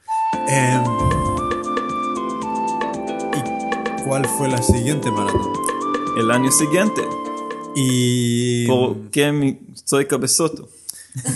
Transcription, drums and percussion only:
0.33 kick, shaker
0.47 shaker
0.59 shaker
0.72 shaker
0.85 kick, shaker
0.99 shaker
1.11 cross-stick, shaker
1.25 shaker
1.37 kick, shaker
1.51 cross-stick, shaker
1.64 shaker
1.77 cross-stick, shaker
1.89 kick, shaker
2.03 shaker
2.16 shaker
2.29 shaker
2.42 kick, shaker
2.55 shaker
2.68 shaker
2.81 cross-stick, shaker
2.94 kick, shaker
3.07 shaker
3.20 shaker
3.33 cross-stick, shaker
3.46 kick, shaker
3.60 shaker
3.72 cross-stick, shaker
3.86 cross-stick, shaker
3.98 kick, shaker
4.12 shaker
4.24 cross-stick, shaker
4.38 shaker
4.50 kick, shaker
4.64 shaker
4.77 shaker
4.90 shaker
5.03 kick, shaker
5.16 shaker
5.29 cross-stick, shaker
5.43 shaker
5.55 kick, shaker
5.69 cross-stick, shaker
5.81 shaker
5.94 cross-stick, shaker
6.07 kick, shaker
6.21 shaker
6.33 shaker
6.47 shaker
6.59 kick, shaker
6.73 shaker
6.85 shaker
6.98 cross-stick, shaker
7.11 kick, shaker
7.25 shaker
7.37 shaker
7.51 cross-stick, shaker
7.63 shaker
7.77 shaker
7.89 cross-stick, shaker
8.03 shaker
8.15 shaker
8.29 shaker
8.41 cross-stick, shaker
8.55 shaker

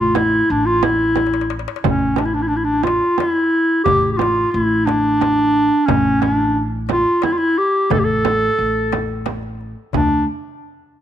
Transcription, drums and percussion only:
0.15 darbuka tek, frame drum
0.49 darbuka ka
0.83 darbuka tek, frame drum
1.01 darbuka ka
1.16 darbuka tek, frame drum
1.27 darbuka ka
1.34 darbuka tek
1.41 darbuka ka
1.50 darbuka tek
1.59 darbuka ka
1.68 darbuka tek
1.76 darbuka ka
1.84 frame drum, darbuka dum
2.16 darbuka tek, frame drum
2.54 darbuka ka
2.83 darbuka tek, frame drum
3.04 darbuka ka
3.18 darbuka tek, frame drum
3.86 frame drum, darbuka dum
4.19 darbuka tek, frame drum
4.55 darbuka ka
4.87 darbuka tek, frame drum
5.05 darbuka ka
5.21 darbuka tek, frame drum
5.88 frame drum, darbuka dum
6.22 darbuka tek, frame drum
6.55 darbuka ka
6.89 darbuka tek, frame drum
7.07 darbuka ka
7.22 darbuka tek, frame drum
7.91 darbuka dum, frame drum
8.25 darbuka tek, frame drum
8.58 darbuka ka
8.92 darbuka tek, frame drum
9.08 darbuka ka
9.26 darbuka tek, frame drum
9.43 darbuka ka
9.61 darbuka ka
9.93 darbuka dum, frame drum

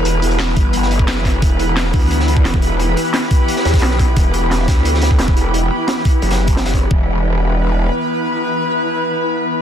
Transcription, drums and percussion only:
0.05 closed hi-hat
0.22 closed hi-hat
0.31 closed hi-hat
0.39 snare, closed hi-hat
0.48 snare
0.57 kick, closed hi-hat
0.73 closed hi-hat
0.82 snare
0.91 closed hi-hat
0.99 kick, closed hi-hat
1.07 snare, closed hi-hat
1.17 snare, closed hi-hat
1.25 kick, snare, closed hi-hat
1.34 closed hi-hat
1.42 kick, closed hi-hat
1.59 closed hi-hat
1.68 closed hi-hat
1.76 snare, closed hi-hat
1.85 snare
1.93 kick, closed hi-hat, open hi-hat
2.11 closed hi-hat
2.20 snare
2.28 closed hi-hat
2.37 kick, closed hi-hat
2.45 snare, closed hi-hat
2.54 kick, closed hi-hat
2.62 closed hi-hat
2.71 closed hi-hat
2.79 closed hi-hat
2.97 closed hi-hat
3.04 closed hi-hat
3.13 snare, closed hi-hat
3.22 snare
3.31 kick, closed hi-hat
3.48 closed hi-hat
3.56 snare
3.65 snare, closed hi-hat
3.74 kick, snare, closed hi-hat
3.78 snare, closed hi-hat
3.82 snare, closed hi-hat
3.91 snare
3.99 kick, snare, closed hi-hat
4.08 closed hi-hat
4.16 kick, closed hi-hat
4.34 closed hi-hat
4.51 snare, closed hi-hat
4.59 snare
4.68 kick, snare, closed hi-hat
4.85 closed hi-hat
4.94 snare
5.01 snare, closed hi-hat
5.11 kick
5.19 snare, closed hi-hat
5.28 kick, closed hi-hat
5.37 closed hi-hat
5.54 closed hi-hat
5.71 closed hi-hat
5.79 closed hi-hat
5.88 snare, closed hi-hat
5.96 snare
6.05 kick, closed hi-hat
6.22 closed hi-hat
6.31 snare, closed hi-hat
6.47 kick, closed hi-hat
6.57 snare, closed hi-hat
6.65 snare, closed hi-hat
6.74 kick, snare, closed hi-hat
6.91 kick

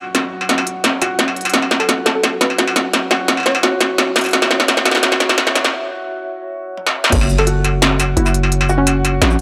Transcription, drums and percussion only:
0.15 snare, closed hi-hat, struck metal
0.41 struck metal
0.49 snare, closed hi-hat
0.58 struck metal
0.67 closed hi-hat
0.84 snare, closed hi-hat, struck metal
1.02 closed hi-hat, struck metal
1.19 snare, closed hi-hat
1.28 struck metal
1.36 closed hi-hat
1.41 closed hi-hat
1.45 closed hi-hat, struck metal
1.50 closed hi-hat
1.54 snare, closed hi-hat
1.62 struck metal
1.71 snare
1.80 struck metal
1.89 snare, closed hi-hat
2.06 snare, closed hi-hat, struck metal
2.23 snare, closed hi-hat, struck metal
2.41 snare, closed hi-hat
2.50 struck metal
2.58 snare, closed hi-hat
2.67 struck metal
2.76 snare, closed hi-hat
2.93 snare, closed hi-hat, struck metal
3.11 snare, struck metal
3.28 snare, closed hi-hat
3.37 struck metal
3.40 struck metal
3.43 snare, closed hi-hat, struck metal
3.49 struck metal
3.52 struck metal
3.55 struck metal
3.63 snare, closed hi-hat
3.81 snare, closed hi-hat, struck metal
3.98 snare, closed hi-hat, struck metal
4.16 snare, closed hi-hat
4.18 closed hi-hat
4.21 closed hi-hat
4.24 closed hi-hat, struck metal
4.26 closed hi-hat
4.29 closed hi-hat
4.31 snare, closed hi-hat
4.33 closed hi-hat
4.42 snare, struck metal
4.51 snare
4.60 snare
4.68 snare, closed hi-hat, struck metal
4.77 snare
4.85 snare, closed hi-hat, struck metal
4.91 snare
4.95 snare
4.97 snare
5.03 snare, closed hi-hat
5.12 snare, struck metal
5.20 snare, closed hi-hat
5.29 snare, struck metal
5.38 snare, closed hi-hat
5.47 snare
5.55 snare, closed hi-hat, struck metal
5.64 snare
6.77 high tom
6.87 snare
7.04 snare
7.12 kick, closed hi-hat, crash
7.21 struck metal
7.30 shaker
7.38 struck metal
7.47 closed hi-hat
7.64 closed hi-hat, struck metal
7.82 snare, closed hi-hat, struck metal
8.00 closed hi-hat, struck metal, shaker
8.17 closed hi-hat
8.26 struck metal, shaker
8.34 closed hi-hat
8.43 struck metal
8.52 closed hi-hat
8.61 struck metal
8.69 shaker
8.87 closed hi-hat, struck metal
9.05 closed hi-hat, struck metal
9.22 snare, closed hi-hat, struck metal
9.31 shaker

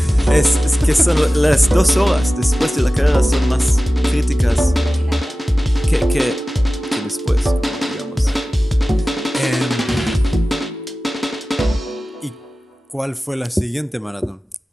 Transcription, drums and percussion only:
0.09 kick, closed hi-hat
0.19 snare
0.27 kick, closed hi-hat
0.37 closed hi-hat
0.45 snare, closed hi-hat
0.54 snare
0.63 closed hi-hat
0.72 snare
0.81 kick, closed hi-hat
0.90 snare
0.99 closed hi-hat
1.08 snare
1.17 snare, closed hi-hat
1.35 closed hi-hat
1.44 closed hi-hat
1.53 kick, closed hi-hat
1.62 snare
1.71 kick, closed hi-hat
1.89 snare, closed hi-hat
1.98 snare
2.07 snare, closed hi-hat
2.16 snare
2.25 closed hi-hat
2.43 kick, closed hi-hat
2.52 snare
2.61 snare, closed hi-hat
2.79 kick, open hi-hat
2.96 kick, closed hi-hat
3.06 snare
3.14 kick, closed hi-hat
3.24 closed hi-hat
3.32 snare, closed hi-hat
3.42 snare
3.50 closed hi-hat
3.60 snare
3.68 kick, closed hi-hat
3.78 snare
3.86 closed hi-hat
3.96 snare
4.04 snare, closed hi-hat
4.22 closed hi-hat
4.32 closed hi-hat
4.40 kick, closed hi-hat
4.50 snare
4.58 kick, closed hi-hat
4.76 snare, closed hi-hat
4.86 snare
4.94 closed hi-hat
5.12 snare, closed hi-hat
5.22 snare
5.30 closed hi-hat
5.40 snare
5.48 kick, closed hi-hat
5.58 snare
5.66 kick, open hi-hat
5.76 snare
5.84 kick, closed hi-hat
5.93 snare
6.02 kick, closed hi-hat
6.12 closed hi-hat
6.20 snare, closed hi-hat
6.29 snare
6.38 closed hi-hat
6.47 snare
6.56 kick, closed hi-hat
6.65 snare
6.74 closed hi-hat
6.83 snare
6.91 snare, closed hi-hat
7.10 closed hi-hat
7.19 closed hi-hat
7.28 kick, closed hi-hat
7.37 snare
7.46 kick, closed hi-hat
7.63 snare, closed hi-hat
7.73 snare
7.81 snare, closed hi-hat
7.91 snare
8.00 closed hi-hat
8.17 kick, closed hi-hat
8.27 snare
8.35 snare, closed hi-hat
8.53 kick, open hi-hat
8.71 kick, closed hi-hat
8.81 snare
8.89 kick, closed hi-hat
8.99 closed hi-hat
9.07 snare, closed hi-hat
9.17 snare
9.25 snare, closed hi-hat
9.35 snare, closed hi-hat
9.43 snare, closed hi-hat
9.53 snare, closed hi-hat
9.61 snare, closed hi-hat
9.71 snare, closed hi-hat
9.79 snare, closed hi-hat
9.89 snare, closed hi-hat
9.97 snare, closed hi-hat
10.07 snare, closed hi-hat
10.15 kick, closed hi-hat
10.25 snare
10.33 kick, closed hi-hat
10.51 snare, closed hi-hat
10.61 snare
10.87 closed hi-hat
11.05 snare, closed hi-hat
11.15 snare
11.23 snare, closed hi-hat
11.33 snare
11.41 closed hi-hat
11.51 snare, closed hi-hat
11.59 kick, snare, crash

